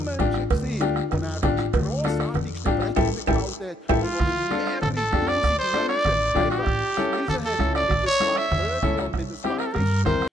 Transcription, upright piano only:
0.19 0.41 D4 medium
0.19 0.41 F4 medium
0.19 0.41 G4 medium
0.80 1.02 D4 medium
0.80 1.02 F4 medium
0.80 1.03 G4 medium
1.43 1.64 D4 medium
1.43 1.64 F4 medium
1.43 1.65 G4 medium
2.04 2.26 D4 medium
2.04 2.26 F4 medium
2.04 2.26 A4 medium
2.66 2.87 D4 medium
2.66 2.87 F4 medium
2.66 2.88 G4 medium
2.96 3.06 E4 medium
2.96 3.06 G4 medium
2.96 3.06 A4 medium
3.27 3.37 E4 medium
3.27 3.37 G4 medium
3.27 3.37 A4 medium
3.89 3.99 E4 medium
3.89 3.99 G4 medium
3.89 3.99 A4 medium
4.51 4.72 D4 medium
4.51 4.73 F4 medium
4.51 4.73 A4 medium
5.13 5.34 D4 medium
5.13 5.34 F4 medium
5.13 5.35 G4 medium
5.74 5.96 D4 medium
5.74 5.96 F4 medium
5.74 5.96 A4 medium
6.35 6.57 D4 medium
6.35 6.57 F4 medium
6.35 6.57 G4 medium
6.97 7.19 C#4 medium
6.97 7.19 E4 medium
6.97 7.19 A4 medium
7.59 7.81 C#4 medium
7.59 7.81 E4 medium
7.59 7.81 A4 medium
8.20 8.42 C#4 medium
8.20 8.42 E4 medium
8.20 8.43 A4 medium
8.82 9.04 C#4 medium
8.82 9.04 E4 medium
8.82 9.04 A4 medium
9.44 9.66 C4 medium
9.44 9.66 E4 medium
9.44 9.66 G4 medium
10.06 10.28 C4 medium
10.06 10.28 E4 medium
10.06 10.28 A#4 medium

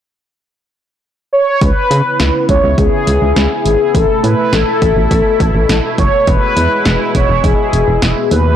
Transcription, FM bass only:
1.62 1.73 C#2 loud
1.91 2.02 C#3 loud
2.20 2.31 C#2 loud
2.49 2.60 C#2 loud
2.64 2.75 C#2 medium
2.78 2.89 C#2 loud
3.07 3.18 C#2 loud
3.22 3.33 C#2 loud
3.36 3.47 C#2 loud
3.65 3.77 G#1 medium
3.95 4.06 A1 loud
4.24 4.35 A2 loud
4.53 4.64 A1 loud
4.82 4.93 A1 loud
4.97 5.08 A1 medium
5.11 5.22 A1 loud
5.40 5.51 A1 loud
5.55 5.66 A1 medium
5.69 5.80 A1 loud
5.98 6.10 F#1 medium
6.28 6.39 E1 loud
6.57 6.68 E2 loud
6.86 6.97 E1 loud
7.15 7.26 E1 loud
7.29 7.41 E1 loud
7.44 7.55 E1 loud
7.73 7.84 E1 loud
7.88 7.99 E1 medium
8.02 8.14 E1 loud
8.31 8.56 D#2 loud

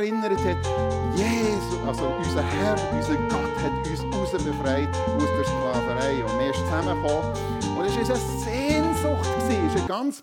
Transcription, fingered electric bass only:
0.37 0.70 F1 medium
0.77 1.10 F1 medium
1.17 1.29 F2 medium
1.43 1.55 A#1 medium
1.56 2.11 A#1 medium
2.24 2.46 F2 medium
2.50 2.84 G1 medium
2.90 3.24 G1 medium
3.30 3.43 D2 medium
3.57 3.69 C2 medium
3.71 4.26 C2 medium
4.38 4.61 C2 medium
4.65 4.99 F2 medium
5.06 5.39 F2 medium
5.47 5.58 C2 medium
5.73 5.85 A#1 medium
5.88 6.42 A#1 medium
6.55 6.77 F2 medium
6.81 7.14 G1 medium
7.21 7.54 G1 medium
7.61 7.73 G2 medium
7.87 7.99 C2 medium
8.02 8.57 C2 medium
8.69 8.91 E2 medium
8.95 9.29 F2 medium
9.35 9.68 F2 medium
9.76 9.87 F2 medium

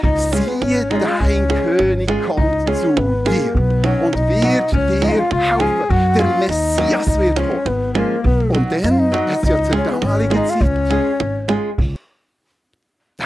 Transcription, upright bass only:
0.03 0.39 C#2 loud
0.61 0.97 G#1 medium
1.21 1.56 C#2 loud
1.80 2.15 G#1 medium
2.37 2.72 C#2 loud
2.97 3.32 G#1 medium
3.57 3.91 B1 loud
4.14 4.49 B1 medium
4.74 5.08 C#2 loud
5.32 5.67 C#2 loud
5.90 6.25 F#2 loud
6.48 6.84 D#2 medium
7.07 7.42 C#2 loud
7.65 8.01 G#1 medium
8.24 8.60 B1 loud
8.83 9.19 F#2 medium
9.43 9.78 C#2 loud
10.02 10.38 G#1 loud
10.61 10.96 C#2 loud
11.20 11.56 G#1 medium
11.78 11.96 C#2 loud

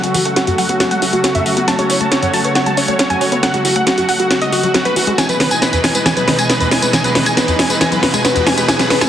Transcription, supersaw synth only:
0.04 0.13 F#4 medium
0.14 0.24 F#4 medium
0.25 0.35 F#5 medium
0.36 0.45 F#4 medium
0.47 0.56 F#4 medium
0.58 0.67 F#5 medium
0.69 0.78 F#4 medium
0.80 0.89 F#4 medium
0.91 1.00 F#5 medium
1.02 1.11 F#4 medium
1.13 1.22 F#4 medium
1.24 1.33 F#4 medium
1.35 1.44 E5 medium
1.46 1.55 F#4 medium
1.57 1.66 F#4 medium
1.68 1.77 A5 loud
1.79 1.88 C#5 medium
1.90 1.99 C#5 medium
2.01 2.10 A5 medium
2.12 2.21 C#5 medium
2.22 2.32 C#5 medium
2.33 2.43 A5 medium
2.44 2.54 C#5 medium
2.55 2.64 C#5 medium
2.66 2.75 A5 medium
2.77 2.86 C#5 medium
2.88 2.97 C#5 medium
2.99 3.08 C#5 medium
3.10 3.19 G#5 medium
3.21 3.30 C#5 medium
3.32 3.41 C#5 medium
3.43 3.52 F#5 loud
3.54 3.63 F#4 medium
3.65 3.74 F#4 medium
3.76 3.85 F#5 loud
3.87 3.96 F#4 medium
3.98 4.07 F#4 medium
4.09 4.18 F#5 medium
4.20 4.29 F#4 medium
4.31 4.40 F#4 medium
4.42 4.51 D#5 medium
4.53 4.62 F#4 medium
4.63 4.73 F#4 medium
4.74 4.83 F#4 medium
4.85 4.94 B4 medium
4.96 5.05 F#4 medium
5.07 5.16 F#4 medium
5.18 5.27 G#5 medium
5.29 5.38 B4 medium
5.40 5.49 B4 medium
5.51 5.60 G#5 medium
5.62 5.71 B4 medium
5.73 5.82 B4 medium
5.84 5.93 G#5 medium
5.95 6.04 B4 medium
6.06 6.15 G#5 medium
6.17 6.26 B4 medium
6.28 6.37 B4 medium
6.39 6.48 G#5 medium
6.50 6.59 B4 medium
6.60 6.70 B4 medium
6.71 6.81 G#5 medium
6.82 6.91 B4 medium
6.93 7.02 G#5 medium
7.04 7.13 B4 medium
7.15 7.24 B4 medium
7.26 7.35 G#5 medium
7.37 7.46 B4 medium
7.48 7.57 B4 medium
7.59 7.68 G#5 medium
7.70 7.79 B4 medium
7.81 7.90 G#5 medium
7.92 8.01 B4 medium
8.03 8.12 B4 medium
8.14 8.23 G#5 medium
8.25 8.34 B4 medium
8.36 8.45 B4 medium
8.47 8.56 G#5 medium
8.58 8.67 B4 medium
8.68 8.78 G#5 loud
8.79 8.89 B4 medium
8.90 9.00 B4 medium
9.01 9.08 G#5 loud

